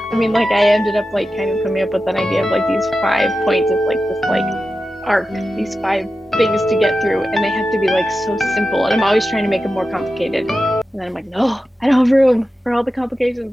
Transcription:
Already playing: twelve-string acoustic guitar G3 A3 D4 A4, pedal steel guitar C#6
0.10 twelve-string acoustic guitar F#2 C#3 E3 A3 C#4 A4
0.35 twelve-string acoustic guitar A3 C#4 A4, pedal steel guitar B5
0.39 twelve-string acoustic guitar E3
0.62 pedal steel guitar A5
1.13 twelve-string acoustic guitar E3 A3
1.18 twelve-string acoustic guitar C#4 A4
2.18 twelve-string acoustic guitar A2 E3 A3 C#4 E4 A4, pedal steel guitar C#5
2.43 twelve-string acoustic guitar A3 C#4 E4 A4, pedal steel guitar E5
2.93 pedal steel guitar E5
3.19 twelve-string acoustic guitar A3 C#4, pedal steel guitar G5
3.25 twelve-string acoustic guitar E4 A4
4.23 twelve-string acoustic guitar E3 G3 B3, pedal steel guitar F#5
4.27 twelve-string acoustic guitar E4 F#4
4.52 twelve-string acoustic guitar B3 E4 F#4
5.28 twelve-string acoustic guitar G3 B3
5.32 twelve-string acoustic guitar E4 F#4
6.32 twelve-string acoustic guitar A2 E3 A3 C#4 E4, pedal steel guitar E5
6.36 twelve-string acoustic guitar A4
6.84 pedal steel guitar G5
7.36 twelve-string acoustic guitar A3 C#4 E4 A4, pedal steel guitar A5
7.88 twelve-string acoustic guitar A3 C#4 E4 A4, pedal steel guitar A5
8.40 twelve-string acoustic guitar E3 B3 E4, pedal steel guitar G5
8.45 twelve-string acoustic guitar G4
8.91 pedal steel guitar G5
8.99 pedal steel guitar A5
9.06 pedal steel guitar G5
9.43 twelve-string acoustic guitar E3 B3 E4 G4
9.95 twelve-string acoustic guitar E3 B3 E4 G4
10.48 twelve-string acoustic guitar A2 E3 A3 C#4 E4 A4, pedal steel guitar E5

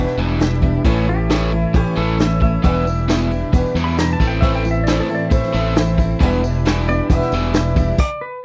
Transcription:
Already playing: overdriven electric guitar E2 B2, twelve-string acoustic guitar E2 B2 E3 G3 D4 E4, tonewheel organ D4 E4 G4 B4
0.07 snare
0.17 fingered electric bass E1, overdriven electric guitar E2 B2 E3, twelve-string acoustic guitar E3 G3 D4 E4
0.39 overdriven electric guitar E2 B2, twelve-string acoustic guitar E3 G3 D4 E4, snare, closed hi-hat
0.62 overdriven electric guitar E2 B2, twelve-string acoustic guitar E3 G3 D4 E4, kick
0.84 fingered electric bass A1, overdriven electric guitar A2 E3 A3, twelve-string acoustic guitar A2 E3 A3 C#4 E4, tonewheel organ C#4 E4 A4 C#5, kick, closed hi-hat
1.07 overdriven electric guitar A2 E3, twelve-string acoustic guitar A3 C#4 E4, pedal steel guitar G4
1.29 overdriven electric guitar A2 E3 A3, twelve-string acoustic guitar E3 A3 C#4 E4, snare, closed hi-hat
1.52 overdriven electric guitar A2 E3, twelve-string acoustic guitar A3 C#4 E4, pedal steel guitar E4
1.74 fingered electric bass A1, overdriven electric guitar A2 E3, twelve-string acoustic guitar A2 E3 A3 C#4 E4, pedal steel guitar G4, kick, closed hi-hat
1.96 fingered electric bass A1, overdriven electric guitar A2 E3 A3, twelve-string acoustic guitar A3 C#4 E4, pedal steel guitar A4
2.18 overdriven electric guitar A2 E3, twelve-string acoustic guitar E3 A3 C#4 E4, pedal steel guitar E5, snare, closed hi-hat
2.41 overdriven electric guitar A2 E3, twelve-string acoustic guitar A3 C#4 E4, pedal steel guitar E5, kick
2.63 fingered electric bass E1, overdriven electric guitar E2 B2 E3, twelve-string acoustic guitar E2 B2 E3 G3 D4 E4, tonewheel organ D4 E4 G4 B4, pedal steel guitar E5, kick, closed hi-hat
2.76 tambourine
2.85 overdriven electric guitar E2 B2, twelve-string acoustic guitar E3 G3 D4 E4, tambourine
2.99 tambourine
3.08 overdriven electric guitar E2 B2 E3, twelve-string acoustic guitar E3 G3 D4 E4, snare, closed hi-hat, tambourine
3.31 overdriven electric guitar E2 B2, twelve-string acoustic guitar E3 G3 D4 E4, tambourine
3.53 fingered electric bass E1, overdriven electric guitar E2 B2, twelve-string acoustic guitar E2 B2 E3 G3 D4 E4, kick, closed hi-hat, tambourine
3.66 tambourine
3.75 fingered electric bass E2, overdriven electric guitar E2 B2 E3, twelve-string acoustic guitar E3 G3 D4 E4, tambourine
3.84 pedal steel guitar B5, tambourine
3.97 overdriven electric guitar E2 B2, twelve-string acoustic guitar E3 G3 D4 E4, pedal steel guitar A#5, snare, closed hi-hat, tambourine
4.13 pedal steel guitar A5
4.20 fingered electric bass A1, overdriven electric guitar A2 E3 A3, twelve-string acoustic guitar A3 C4 E4, tonewheel organ C4 E4 A4 C5, kick, tambourine
4.27 pedal steel guitar G5
4.41 overdriven electric guitar A2 E3 A3, twelve-string acoustic guitar A2 E3 A3 C4 E4, pedal steel guitar E5, kick, closed hi-hat
4.54 pedal steel guitar G5, tambourine
4.64 overdriven electric guitar A2 E3, twelve-string acoustic guitar A3 C4 E4, tambourine
4.71 pedal steel guitar E5
4.84 overdriven electric guitar A2 E3, twelve-string acoustic guitar E3 A3, pedal steel guitar D5, closed hi-hat, tambourine
4.88 overdriven electric guitar A3, twelve-string acoustic guitar C4 E4, snare
5.00 pedal steel guitar A4
5.09 overdriven electric guitar A2 E3, twelve-string acoustic guitar A3 C4 E4, tambourine
5.15 pedal steel guitar D5
5.29 fingered electric bass A1, twelve-string acoustic guitar A2 E3 A3 C4 E4, overdriven electric guitar A2 E3, pedal steel guitar E5, kick, closed hi-hat, tambourine
5.43 snare, tambourine
5.53 fingered electric bass A1, overdriven electric guitar A2 E3 A3, twelve-string acoustic guitar A3 C4 E4, tambourine
5.66 tambourine
5.75 overdriven electric guitar A2 E3, twelve-string acoustic guitar E3 A3 C4 E4, snare, closed hi-hat, tambourine
5.98 overdriven electric guitar A2 E3, twelve-string acoustic guitar A3 C4 E4, kick, tambourine
6.11 tambourine
6.20 fingered electric bass E1, overdriven electric guitar E2 B2 E3, twelve-string acoustic guitar E2 B2 E3 G3 D4 E4, tonewheel organ D4 E4 G4 B4, kick, closed hi-hat
6.33 tambourine
6.43 overdriven electric guitar E2 B2, twelve-string acoustic guitar E3 G3 D4 E4, tambourine
6.55 tambourine
6.65 overdriven electric guitar E2 B2 E3, twelve-string acoustic guitar E3 G3 D4 E4, snare, closed hi-hat, tambourine
6.77 tambourine
6.88 overdriven electric guitar E2 B2, twelve-string acoustic guitar E3 G3 D4 E4, pedal steel guitar D5, tambourine
7.10 fingered electric bass E1, twelve-string acoustic guitar E2 B2 E3 G3 D4 E4, overdriven electric guitar E2 B2, pedal steel guitar E5, kick, closed hi-hat, tambourine
7.21 snare, tambourine
7.32 fingered electric bass E1, overdriven electric guitar E2 B2 E3, twelve-string acoustic guitar G3 D4 E4, tambourine
7.53 overdriven electric guitar E2 B2, twelve-string acoustic guitar E3 G3 D4, snare, closed hi-hat, tambourine
7.57 twelve-string acoustic guitar E4
7.76 overdriven electric guitar E2 B2, twelve-string acoustic guitar E3 G3 D4 E4, kick, tambourine
7.88 tambourine
7.98 pedal steel guitar D5, kick, crash
8.21 pedal steel guitar B4

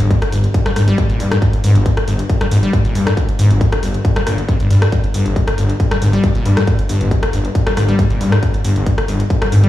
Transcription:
0.00 acid bass G1, detuned saw bass G1, closed hi-hat
0.11 kick, closed hi-hat
0.22 cross-stick, closed hi-hat
0.32 detuned saw bass G1, acid bass G2, open hi-hat
0.44 closed hi-hat
0.54 kick, closed hi-hat
0.66 acid bass G3, cross-stick, closed hi-hat
0.76 detuned saw bass G1, acid bass G#2, cross-stick, open hi-hat
0.88 acid bass G3, closed hi-hat
0.98 acid bass G2, kick, closed hi-hat
1.10 acid bass A#2, closed hi-hat
1.20 acid bass G2, detuned saw bass G2, open hi-hat
1.31 acid bass G#2, cross-stick, closed hi-hat
1.42 acid bass G2, kick, closed hi-hat
1.53 closed hi-hat
1.64 detuned saw bass G1, acid bass G#2, open hi-hat
1.75 detuned saw bass G1, acid bass G1, closed hi-hat
1.86 kick, closed hi-hat
1.97 cross-stick, closed hi-hat
2.08 detuned saw bass G1, acid bass G2, open hi-hat
2.19 closed hi-hat
2.29 kick, closed hi-hat
2.41 acid bass G3, cross-stick, closed hi-hat
2.51 detuned saw bass G1, acid bass G#2, open hi-hat
2.63 acid bass G3, closed hi-hat
2.73 acid bass G2, kick, closed hi-hat
2.85 acid bass A#2, closed hi-hat
2.95 detuned saw bass G2, acid bass G2, open hi-hat
3.07 acid bass G#2, cross-stick, closed hi-hat
3.17 acid bass G2, kick, closed hi-hat
3.29 closed hi-hat
3.39 detuned saw bass G1, acid bass G#2, open hi-hat
3.50 detuned saw bass G1, acid bass G1, closed hi-hat
3.61 kick, closed hi-hat
3.72 cross-stick, closed hi-hat
3.83 detuned saw bass G1, acid bass G2, open hi-hat
3.94 closed hi-hat
4.05 kick, closed hi-hat
4.16 acid bass G3, cross-stick, closed hi-hat
4.27 detuned saw bass G1, acid bass A#2, cross-stick, open hi-hat
4.38 acid bass G2, closed hi-hat
4.48 acid bass C3, kick, closed hi-hat
4.60 acid bass G2, closed hi-hat
4.70 acid bass G2, detuned saw bass G2, open hi-hat
4.82 acid bass G2, cross-stick, closed hi-hat
4.92 acid bass G2, kick, closed hi-hat
5.04 closed hi-hat
5.14 detuned saw bass G1, acid bass G2, open hi-hat
5.26 acid bass G1, detuned saw bass G1, closed hi-hat
5.36 kick, closed hi-hat
5.48 cross-stick, closed hi-hat
5.58 detuned saw bass G1, acid bass G2, open hi-hat
5.69 closed hi-hat
5.80 kick, closed hi-hat
5.91 acid bass G3, cross-stick, closed hi-hat
6.02 detuned saw bass G1, acid bass G#2, open hi-hat
6.13 acid bass G3, closed hi-hat
6.24 acid bass G2, kick, closed hi-hat
6.35 acid bass A#2, closed hi-hat
6.46 acid bass G2, detuned saw bass G2, open hi-hat
6.57 acid bass G#2, cross-stick, closed hi-hat
6.67 acid bass G2, kick, closed hi-hat
6.79 closed hi-hat
6.89 detuned saw bass G1, acid bass G2, open hi-hat
7.01 detuned saw bass G1, acid bass G1, closed hi-hat
7.11 kick, closed hi-hat
7.23 cross-stick, closed hi-hat
7.33 detuned saw bass G1, acid bass G2, open hi-hat
7.45 closed hi-hat
7.55 kick, closed hi-hat
7.67 acid bass G3, cross-stick, closed hi-hat
7.77 detuned saw bass G1, acid bass G#2, cross-stick, open hi-hat
7.88 acid bass G3, closed hi-hat
7.99 acid bass G2, kick, closed hi-hat
8.10 acid bass A#2, closed hi-hat
8.21 acid bass G2, detuned saw bass G2, open hi-hat
8.32 acid bass G#2, cross-stick, closed hi-hat
8.43 kick, closed hi-hat
8.54 closed hi-hat
8.64 detuned saw bass G1, acid bass G2, open hi-hat
8.76 detuned saw bass G1, acid bass G1, closed hi-hat
8.86 kick, closed hi-hat
8.98 cross-stick, closed hi-hat
9.08 detuned saw bass G1, acid bass G2, open hi-hat
9.20 closed hi-hat
9.30 kick, closed hi-hat
9.42 acid bass G3, cross-stick, closed hi-hat
9.52 detuned saw bass G1, acid bass G#2, open hi-hat
9.64 acid bass G3, closed hi-hat

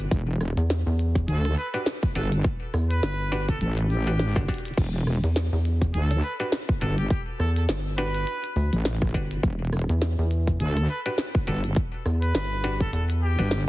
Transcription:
0.11 wobble bass E1, kick, closed hi-hat
0.41 cross-stick, open hi-hat
0.57 analog synth bass E2, closed hi-hat
0.70 snare, closed hi-hat
0.86 analog synth bass E2
0.99 closed hi-hat
1.15 kick, closed hi-hat
1.28 wobble bass D2, trumpet A4, closed hi-hat
1.45 cross-stick, closed hi-hat
1.57 trumpet B4, open hi-hat
1.74 clav D4 F#4 G4 B4, trumpet B4, closed hi-hat
1.86 snare
2.03 kick
2.15 wobble bass G1, clav D4 F#4 G4 B4, trumpet A4, closed hi-hat
2.32 closed hi-hat
2.44 kick, closed hi-hat
2.74 analog synth bass E2, cross-stick, open hi-hat
2.90 trumpet B4, closed hi-hat
3.03 analog synth bass G1, snare, closed hi-hat
3.32 clav D4 F#4 G4 B4, snare, closed hi-hat
3.49 trumpet A4, kick, closed hi-hat
3.60 wobble bass A1, trumpet A4, closed hi-hat
3.78 closed hi-hat
3.90 trumpet G4, open hi-hat
4.07 clav D4 F#4 G4 B4, closed hi-hat
4.19 wobble bass G#1, snare
4.36 clav D4 F#4 G4 D5, kick, cross-stick
4.48 clav D4 F#4 G4 D5, kick, closed hi-hat
4.54 closed hi-hat
4.58 closed hi-hat
4.65 closed hi-hat
4.68 closed hi-hat
4.74 wobble bass E1, kick, closed hi-hat
4.78 closed hi-hat, crash
5.07 cross-stick, open hi-hat
5.24 analog synth bass E2, closed hi-hat
5.36 snare, closed hi-hat
5.53 analog synth bass E2
5.65 closed hi-hat
5.82 kick, closed hi-hat
5.94 wobble bass D2, trumpet A4, closed hi-hat
6.11 cross-stick, closed hi-hat
6.23 trumpet B4, open hi-hat
6.40 clav D4 F#4 G4 B4, trumpet B4, closed hi-hat
6.52 snare
6.69 kick
6.81 wobble bass G1, clav D4 F#4 G4 B4, trumpet A4, closed hi-hat
6.98 trumpet G4, closed hi-hat
7.10 trumpet G4, kick, closed hi-hat
7.39 analog synth bass E2, trumpet A4, cross-stick, open hi-hat
7.56 trumpet A4, closed hi-hat
7.69 analog synth bass G1, snare, closed hi-hat
7.98 clav D4 F#4 G4 B4, trumpet B4, snare, closed hi-hat
8.15 closed hi-hat
8.27 closed hi-hat
8.44 closed hi-hat
8.56 analog synth bass D2, open hi-hat
8.73 wobble bass A1, closed hi-hat
8.85 snare
9.02 kick, cross-stick
9.14 analog synth bass G1, clav D4 F#4 G4 B4, kick, closed hi-hat
9.31 closed hi-hat
9.43 wobble bass E1, kick, closed hi-hat
9.73 cross-stick, open hi-hat
9.89 analog synth bass E2, closed hi-hat
10.02 snare, closed hi-hat
10.19 analog synth bass E2
10.31 closed hi-hat
10.47 kick, closed hi-hat
10.60 wobble bass D2, trumpet A4, closed hi-hat
10.77 cross-stick, closed hi-hat
10.89 trumpet B4, open hi-hat
11.06 clav D4 F#4 G4 B4, trumpet B4, closed hi-hat
11.18 snare
11.35 kick
11.47 wobble bass G1, clav D4 F#4 G4 B4, trumpet A4, closed hi-hat
11.64 closed hi-hat
11.76 kick, closed hi-hat
12.06 analog synth bass E2, cross-stick, open hi-hat
12.22 trumpet B4, closed hi-hat
12.35 analog synth bass G1, snare, closed hi-hat
12.64 clav D4 F#4 G4 B4, snare, closed hi-hat
12.80 trumpet A4, kick, closed hi-hat
12.93 analog synth bass E2, trumpet A4, closed hi-hat
13.10 closed hi-hat
13.22 trumpet G4
13.39 wobble bass G1, clav D4 F#4 G4 B4, closed hi-hat
13.51 snare

